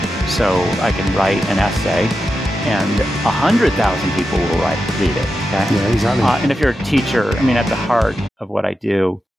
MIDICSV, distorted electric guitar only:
0, 0, Header, 1, 3, 480
1, 0, Start_track
1, 0, Key_signature, 1, "major"
1, 0, Tempo, 347021
1, 519, Time_signature, 4, 2, 24, 8
1, 11464, End_track
2, 0, Start_track
2, 0, Title_t, "Distorted electric guitar"
2, 0, Program_c, 0, 30
2, 20, Note_on_c, 0, 53, 100
2, 31, Note_on_c, 0, 57, 87
2, 33, Note_on_c, 0, 60, 97
2, 39, Note_on_c, 0, 65, 102
2, 247, Note_off_c, 0, 53, 0
2, 263, Note_on_c, 0, 53, 87
2, 264, Note_off_c, 0, 65, 0
2, 265, Note_off_c, 0, 57, 0
2, 269, Note_off_c, 0, 60, 0
2, 271, Note_on_c, 0, 57, 88
2, 274, Note_on_c, 0, 60, 88
2, 281, Note_on_c, 0, 65, 93
2, 496, Note_off_c, 0, 53, 0
2, 498, Note_on_c, 0, 45, 100
2, 501, Note_off_c, 0, 57, 0
2, 504, Note_on_c, 0, 52, 103
2, 505, Note_off_c, 0, 65, 0
2, 507, Note_on_c, 0, 57, 113
2, 509, Note_off_c, 0, 60, 0
2, 515, Note_on_c, 0, 60, 102
2, 515, Note_on_c, 0, 64, 123
2, 738, Note_off_c, 0, 45, 0
2, 740, Note_off_c, 0, 52, 0
2, 743, Note_on_c, 0, 45, 93
2, 745, Note_on_c, 0, 52, 93
2, 753, Note_off_c, 0, 57, 0
2, 758, Note_on_c, 0, 57, 93
2, 759, Note_off_c, 0, 60, 0
2, 762, Note_off_c, 0, 64, 0
2, 764, Note_on_c, 0, 60, 93
2, 768, Note_on_c, 0, 64, 102
2, 983, Note_off_c, 0, 45, 0
2, 989, Note_on_c, 0, 45, 86
2, 991, Note_off_c, 0, 52, 0
2, 997, Note_on_c, 0, 52, 87
2, 1001, Note_off_c, 0, 57, 0
2, 1006, Note_off_c, 0, 60, 0
2, 1006, Note_on_c, 0, 57, 91
2, 1007, Note_off_c, 0, 64, 0
2, 1012, Note_on_c, 0, 60, 93
2, 1012, Note_on_c, 0, 64, 93
2, 1214, Note_off_c, 0, 45, 0
2, 1221, Note_off_c, 0, 52, 0
2, 1230, Note_off_c, 0, 60, 0
2, 1231, Note_on_c, 0, 45, 86
2, 1234, Note_off_c, 0, 64, 0
2, 1237, Note_on_c, 0, 52, 92
2, 1238, Note_off_c, 0, 57, 0
2, 1244, Note_on_c, 0, 57, 100
2, 1246, Note_on_c, 0, 60, 97
2, 1250, Note_on_c, 0, 64, 97
2, 1453, Note_off_c, 0, 45, 0
2, 1460, Note_off_c, 0, 52, 0
2, 1470, Note_on_c, 0, 45, 104
2, 1471, Note_off_c, 0, 64, 0
2, 1472, Note_off_c, 0, 60, 0
2, 1473, Note_off_c, 0, 57, 0
2, 1477, Note_on_c, 0, 52, 99
2, 1479, Note_on_c, 0, 57, 104
2, 1488, Note_on_c, 0, 60, 120
2, 1488, Note_on_c, 0, 64, 109
2, 1701, Note_off_c, 0, 45, 0
2, 1707, Note_off_c, 0, 52, 0
2, 1716, Note_off_c, 0, 60, 0
2, 1718, Note_on_c, 0, 45, 82
2, 1719, Note_off_c, 0, 57, 0
2, 1720, Note_off_c, 0, 64, 0
2, 1723, Note_on_c, 0, 52, 79
2, 1725, Note_on_c, 0, 57, 91
2, 1732, Note_on_c, 0, 60, 91
2, 1736, Note_on_c, 0, 64, 100
2, 1935, Note_off_c, 0, 45, 0
2, 1944, Note_off_c, 0, 52, 0
2, 1951, Note_on_c, 0, 45, 99
2, 1953, Note_off_c, 0, 60, 0
2, 1958, Note_off_c, 0, 57, 0
2, 1958, Note_off_c, 0, 64, 0
2, 1961, Note_on_c, 0, 52, 91
2, 1963, Note_on_c, 0, 57, 102
2, 1969, Note_on_c, 0, 60, 105
2, 1974, Note_on_c, 0, 64, 108
2, 2174, Note_off_c, 0, 45, 0
2, 2179, Note_off_c, 0, 52, 0
2, 2190, Note_on_c, 0, 45, 89
2, 2193, Note_off_c, 0, 64, 0
2, 2195, Note_off_c, 0, 60, 0
2, 2196, Note_off_c, 0, 57, 0
2, 2196, Note_on_c, 0, 52, 86
2, 2202, Note_on_c, 0, 57, 86
2, 2210, Note_on_c, 0, 64, 96
2, 2211, Note_on_c, 0, 60, 93
2, 2405, Note_off_c, 0, 45, 0
2, 2411, Note_off_c, 0, 52, 0
2, 2421, Note_off_c, 0, 60, 0
2, 2421, Note_on_c, 0, 45, 111
2, 2423, Note_off_c, 0, 64, 0
2, 2428, Note_on_c, 0, 52, 111
2, 2430, Note_off_c, 0, 57, 0
2, 2436, Note_on_c, 0, 57, 120
2, 2438, Note_on_c, 0, 60, 113
2, 2440, Note_on_c, 0, 64, 113
2, 2639, Note_off_c, 0, 45, 0
2, 2648, Note_off_c, 0, 52, 0
2, 2656, Note_on_c, 0, 45, 91
2, 2659, Note_off_c, 0, 60, 0
2, 2659, Note_off_c, 0, 64, 0
2, 2661, Note_off_c, 0, 57, 0
2, 2665, Note_on_c, 0, 52, 101
2, 2667, Note_on_c, 0, 57, 90
2, 2675, Note_on_c, 0, 64, 96
2, 2676, Note_on_c, 0, 60, 108
2, 2891, Note_off_c, 0, 45, 0
2, 2892, Note_off_c, 0, 52, 0
2, 2905, Note_off_c, 0, 60, 0
2, 2907, Note_on_c, 0, 45, 86
2, 2908, Note_on_c, 0, 52, 95
2, 2910, Note_off_c, 0, 57, 0
2, 2910, Note_off_c, 0, 64, 0
2, 2916, Note_on_c, 0, 57, 96
2, 2922, Note_on_c, 0, 60, 101
2, 2926, Note_on_c, 0, 64, 100
2, 3129, Note_off_c, 0, 45, 0
2, 3135, Note_off_c, 0, 52, 0
2, 3145, Note_off_c, 0, 60, 0
2, 3145, Note_on_c, 0, 45, 91
2, 3148, Note_off_c, 0, 64, 0
2, 3151, Note_off_c, 0, 57, 0
2, 3152, Note_on_c, 0, 52, 88
2, 3157, Note_on_c, 0, 57, 106
2, 3161, Note_on_c, 0, 60, 101
2, 3165, Note_on_c, 0, 64, 99
2, 3371, Note_off_c, 0, 45, 0
2, 3379, Note_off_c, 0, 52, 0
2, 3380, Note_off_c, 0, 57, 0
2, 3384, Note_off_c, 0, 60, 0
2, 3388, Note_on_c, 0, 45, 94
2, 3391, Note_off_c, 0, 64, 0
2, 3395, Note_on_c, 0, 52, 102
2, 3396, Note_on_c, 0, 57, 108
2, 3400, Note_on_c, 0, 60, 108
2, 3408, Note_on_c, 0, 64, 114
2, 3600, Note_off_c, 0, 45, 0
2, 3609, Note_off_c, 0, 52, 0
2, 3617, Note_on_c, 0, 45, 94
2, 3618, Note_off_c, 0, 57, 0
2, 3622, Note_off_c, 0, 60, 0
2, 3626, Note_on_c, 0, 52, 95
2, 3629, Note_off_c, 0, 64, 0
2, 3635, Note_on_c, 0, 57, 95
2, 3639, Note_on_c, 0, 60, 92
2, 3646, Note_on_c, 0, 64, 94
2, 3851, Note_off_c, 0, 52, 0
2, 3853, Note_off_c, 0, 45, 0
2, 3859, Note_off_c, 0, 57, 0
2, 3866, Note_off_c, 0, 60, 0
2, 3867, Note_on_c, 0, 52, 92
2, 3870, Note_on_c, 0, 45, 87
2, 3873, Note_off_c, 0, 64, 0
2, 3875, Note_on_c, 0, 57, 91
2, 3882, Note_on_c, 0, 60, 102
2, 3890, Note_on_c, 0, 64, 93
2, 4089, Note_off_c, 0, 52, 0
2, 4094, Note_on_c, 0, 50, 99
2, 4095, Note_off_c, 0, 57, 0
2, 4100, Note_off_c, 0, 45, 0
2, 4106, Note_off_c, 0, 60, 0
2, 4106, Note_on_c, 0, 54, 107
2, 4108, Note_off_c, 0, 64, 0
2, 4112, Note_on_c, 0, 57, 97
2, 4113, Note_on_c, 0, 62, 102
2, 4324, Note_off_c, 0, 50, 0
2, 4328, Note_off_c, 0, 54, 0
2, 4331, Note_off_c, 0, 57, 0
2, 4341, Note_on_c, 0, 50, 107
2, 4344, Note_on_c, 0, 54, 118
2, 4348, Note_off_c, 0, 62, 0
2, 4348, Note_on_c, 0, 57, 121
2, 4353, Note_on_c, 0, 62, 125
2, 4558, Note_off_c, 0, 50, 0
2, 4565, Note_off_c, 0, 54, 0
2, 4569, Note_off_c, 0, 57, 0
2, 4575, Note_on_c, 0, 50, 89
2, 4582, Note_on_c, 0, 54, 102
2, 4585, Note_on_c, 0, 57, 98
2, 4590, Note_off_c, 0, 62, 0
2, 4596, Note_on_c, 0, 62, 96
2, 4810, Note_off_c, 0, 50, 0
2, 4817, Note_off_c, 0, 54, 0
2, 4821, Note_off_c, 0, 57, 0
2, 4826, Note_on_c, 0, 50, 92
2, 4833, Note_on_c, 0, 54, 85
2, 4837, Note_on_c, 0, 57, 106
2, 4842, Note_off_c, 0, 62, 0
2, 4848, Note_on_c, 0, 62, 98
2, 5040, Note_off_c, 0, 50, 0
2, 5046, Note_off_c, 0, 54, 0
2, 5050, Note_off_c, 0, 57, 0
2, 5057, Note_on_c, 0, 50, 96
2, 5062, Note_on_c, 0, 54, 93
2, 5067, Note_on_c, 0, 57, 101
2, 5072, Note_off_c, 0, 62, 0
2, 5078, Note_on_c, 0, 62, 107
2, 5275, Note_off_c, 0, 50, 0
2, 5279, Note_off_c, 0, 54, 0
2, 5286, Note_off_c, 0, 57, 0
2, 5291, Note_on_c, 0, 50, 95
2, 5295, Note_on_c, 0, 54, 102
2, 5303, Note_on_c, 0, 57, 111
2, 5305, Note_off_c, 0, 62, 0
2, 5310, Note_on_c, 0, 62, 119
2, 5507, Note_off_c, 0, 50, 0
2, 5517, Note_off_c, 0, 54, 0
2, 5520, Note_off_c, 0, 57, 0
2, 5524, Note_on_c, 0, 50, 90
2, 5533, Note_on_c, 0, 54, 96
2, 5537, Note_on_c, 0, 57, 92
2, 5540, Note_off_c, 0, 62, 0
2, 5546, Note_on_c, 0, 62, 98
2, 5757, Note_off_c, 0, 50, 0
2, 5763, Note_off_c, 0, 54, 0
2, 5766, Note_off_c, 0, 57, 0
2, 5774, Note_on_c, 0, 50, 91
2, 5779, Note_off_c, 0, 62, 0
2, 5780, Note_on_c, 0, 54, 97
2, 5782, Note_on_c, 0, 57, 107
2, 5785, Note_on_c, 0, 62, 106
2, 5996, Note_off_c, 0, 50, 0
2, 6001, Note_off_c, 0, 54, 0
2, 6009, Note_off_c, 0, 57, 0
2, 6013, Note_on_c, 0, 50, 84
2, 6017, Note_on_c, 0, 54, 83
2, 6022, Note_off_c, 0, 62, 0
2, 6026, Note_on_c, 0, 57, 90
2, 6027, Note_on_c, 0, 62, 95
2, 6235, Note_off_c, 0, 50, 0
2, 6247, Note_on_c, 0, 43, 118
2, 6250, Note_off_c, 0, 54, 0
2, 6251, Note_on_c, 0, 50, 112
2, 6254, Note_off_c, 0, 57, 0
2, 6255, Note_on_c, 0, 55, 109
2, 6259, Note_on_c, 0, 59, 116
2, 6262, Note_off_c, 0, 62, 0
2, 6267, Note_on_c, 0, 62, 121
2, 6470, Note_off_c, 0, 43, 0
2, 6478, Note_off_c, 0, 50, 0
2, 6486, Note_on_c, 0, 43, 89
2, 6488, Note_off_c, 0, 55, 0
2, 6490, Note_off_c, 0, 59, 0
2, 6495, Note_on_c, 0, 50, 91
2, 6497, Note_off_c, 0, 62, 0
2, 6505, Note_on_c, 0, 55, 90
2, 6506, Note_on_c, 0, 59, 105
2, 6513, Note_on_c, 0, 62, 99
2, 6722, Note_off_c, 0, 43, 0
2, 6729, Note_off_c, 0, 50, 0
2, 6736, Note_off_c, 0, 55, 0
2, 6739, Note_off_c, 0, 59, 0
2, 6739, Note_on_c, 0, 43, 92
2, 6745, Note_off_c, 0, 62, 0
2, 6745, Note_on_c, 0, 50, 88
2, 6753, Note_on_c, 0, 55, 98
2, 6755, Note_on_c, 0, 59, 99
2, 6762, Note_on_c, 0, 62, 102
2, 6969, Note_off_c, 0, 43, 0
2, 6973, Note_off_c, 0, 50, 0
2, 6981, Note_off_c, 0, 55, 0
2, 6982, Note_off_c, 0, 59, 0
2, 6986, Note_on_c, 0, 43, 93
2, 6989, Note_on_c, 0, 50, 94
2, 6992, Note_off_c, 0, 62, 0
2, 6997, Note_on_c, 0, 55, 91
2, 6998, Note_on_c, 0, 59, 97
2, 7009, Note_on_c, 0, 62, 109
2, 7215, Note_off_c, 0, 43, 0
2, 7218, Note_off_c, 0, 50, 0
2, 7225, Note_off_c, 0, 55, 0
2, 7232, Note_off_c, 0, 59, 0
2, 7232, Note_on_c, 0, 43, 109
2, 7235, Note_on_c, 0, 50, 112
2, 7237, Note_off_c, 0, 62, 0
2, 7241, Note_on_c, 0, 55, 109
2, 7249, Note_on_c, 0, 59, 104
2, 7254, Note_on_c, 0, 62, 116
2, 7449, Note_off_c, 0, 43, 0
2, 7455, Note_off_c, 0, 50, 0
2, 7460, Note_off_c, 0, 55, 0
2, 7465, Note_on_c, 0, 43, 94
2, 7471, Note_off_c, 0, 59, 0
2, 7471, Note_on_c, 0, 50, 88
2, 7472, Note_off_c, 0, 62, 0
2, 7477, Note_on_c, 0, 55, 97
2, 7488, Note_on_c, 0, 59, 99
2, 7489, Note_on_c, 0, 62, 97
2, 7690, Note_off_c, 0, 43, 0
2, 7692, Note_off_c, 0, 50, 0
2, 7702, Note_off_c, 0, 55, 0
2, 7707, Note_on_c, 0, 43, 100
2, 7708, Note_on_c, 0, 50, 90
2, 7709, Note_off_c, 0, 59, 0
2, 7713, Note_off_c, 0, 62, 0
2, 7719, Note_on_c, 0, 55, 101
2, 7726, Note_on_c, 0, 59, 93
2, 7730, Note_on_c, 0, 62, 115
2, 7939, Note_off_c, 0, 43, 0
2, 7943, Note_off_c, 0, 50, 0
2, 7954, Note_off_c, 0, 55, 0
2, 7955, Note_on_c, 0, 43, 88
2, 7959, Note_on_c, 0, 50, 78
2, 7960, Note_off_c, 0, 59, 0
2, 7967, Note_off_c, 0, 62, 0
2, 7970, Note_on_c, 0, 55, 99
2, 7976, Note_on_c, 0, 59, 90
2, 7983, Note_on_c, 0, 62, 94
2, 8176, Note_off_c, 0, 43, 0
2, 8186, Note_off_c, 0, 50, 0
2, 8191, Note_off_c, 0, 55, 0
2, 8193, Note_on_c, 0, 43, 116
2, 8194, Note_off_c, 0, 59, 0
2, 8198, Note_off_c, 0, 62, 0
2, 8670, Note_off_c, 0, 43, 0
2, 8675, Note_on_c, 0, 45, 108
2, 8911, Note_off_c, 0, 45, 0
2, 9407, Note_on_c, 0, 43, 75
2, 9596, Note_off_c, 0, 43, 0
2, 9641, Note_on_c, 0, 48, 112
2, 9874, Note_off_c, 0, 48, 0
2, 10120, Note_on_c, 0, 43, 110
2, 10594, Note_off_c, 0, 43, 0
2, 10597, Note_on_c, 0, 45, 105
2, 10832, Note_off_c, 0, 45, 0
2, 11321, Note_on_c, 0, 43, 77
2, 11464, Note_off_c, 0, 43, 0
2, 11464, End_track
3, 0, Start_track
3, 0, Title_t, "Muted distorted electric guitar strokes"
3, 9882, Note_on_c, 9, 29, 57
3, 10020, Note_off_c, 9, 29, 0
3, 11464, End_track
0, 0, End_of_file